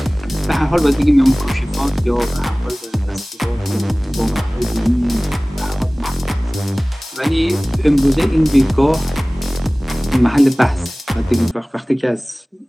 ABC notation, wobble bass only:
X:1
M:4/4
L:1/16
Q:"Swing 16ths" 1/4=125
K:Gm
V:1 name="Wobble bass" clef=bass
G,,,2 G,,,4 A,,,3 G,,, G,,,2 G,,, G,,,3- | G,,, F,,,3 B,,,2 z2 G,,2 z2 G,,, G,,3 | G,,,2 G,,,4 A,,,3 G,,, G,,,2 G,,, G,,,3- | G,,, F,,,3 B,,,2 G,,2 z4 G,,3 B,,, |
F,,,2 F,,,4 G,,,3 F,,, F,,,2 F,,, F,,,3- | F,,, E,,,3 A,,,2 z2 F,,2 z2 F,,, F,,3 |]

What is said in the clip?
به هر حال باید بگیم یا مکاشفات یا به هر حال دستورات یا باورهای دینی به هر حال محمد است ولی امروزه این دیدگاه محل بحثه باید بگیم وقتی که از.